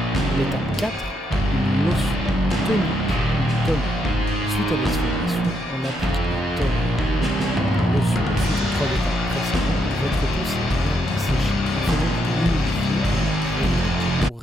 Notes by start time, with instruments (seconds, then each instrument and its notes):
Already playing: fingered electric bass A#1, distorted electric guitar A#2 F3 A#3
0.14 fingered electric bass F#1, distorted electric guitar F#2 C#3 F#3, kick, snare, crash
0.51 fingered electric bass C1, distorted electric guitar C2 G2
0.74 crash
1.31 fingered electric bass G1, distorted electric guitar G2 D3 G3, kick, crash
1.90 fingered electric bass C1, distorted electric guitar C2 G2 C3, kick, crash
2.28 fingered electric bass F#1, distorted electric guitar F#2 C#3 F#3, kick
2.49 fingered electric bass C1, distorted electric guitar C2 G2 C3, snare, crash
3.08 fingered electric bass D#1, distorted electric guitar D#2 A#2 D#3, kick, crash
3.48 snare
3.67 fingered electric bass A#1, distorted electric guitar A#2 F3 A#3, kick, crash
4.04 fingered electric bass G#2, distorted electric guitar G#3 D#4 G#4, kick
4.27 crash
4.84 fingered electric bass D#2, distorted electric guitar D#3 A#3 D#4, kick, snare, crash
5.22 fingered electric bass A#1, distorted electric guitar A#2 F3
5.44 crash
5.83 snare
6.02 fingered electric bass F2, distorted electric guitar F3 C4 F4, kick, crash
6.61 fingered electric bass A#1, distorted electric guitar A#2 F3 A#3, kick, crash
6.98 fingered electric bass D#2, distorted electric guitar D#3 A#3 D#4, kick
7.20 fingered electric bass C2, distorted electric guitar C3 G3 C4, snare
7.40 snare
7.57 high tom
7.68 high tom
7.77 fingered electric bass A#1, distorted electric guitar A#2 F3 A#3, mid tom
7.97 mid tom
8.14 fingered electric bass G#1, distorted electric guitar G#2 D#3 G#3, floor tom
8.27 floor tom
8.36 fingered electric bass C1, distorted electric guitar C2 G2 C3, kick, crash
8.74 crash
8.94 fingered electric bass A#1, distorted electric guitar A#2 F3 A#3, kick, crash
9.32 crash
9.54 fingered electric bass C1, distorted electric guitar C2 G2 C3, kick, snare, crash
9.91 crash
10.12 fingered electric bass D#1, distorted electric guitar D#2 A#2 D#3, kick, crash
10.49 crash
10.70 fingered electric bass F1, distorted electric guitar F2 C3 F3, kick, crash
11.07 fingered electric bass C1, distorted electric guitar C2 G2, crash
11.28 fingered electric bass C1, distorted electric guitar C2 G2 C3, kick, crash
11.66 crash
11.87 fingered electric bass A#1, distorted electric guitar A#2 F3 A#3, kick, snare, crash
12.25 crash
12.46 fingered electric bass C1, distorted electric guitar C2 G2 C3, kick, crash
12.65 snare
12.83 crash
13.04 fingered electric bass G#1, distorted electric guitar G#2 D#3 G#3, kick, crash
13.42 crash
13.63 fingered electric bass F1, distorted electric guitar F2 C3 F3, kick, crash
14.00 crash
14.21 fingered electric bass G#1, distorted electric guitar G#2 D#3 G#3, kick, snare, crash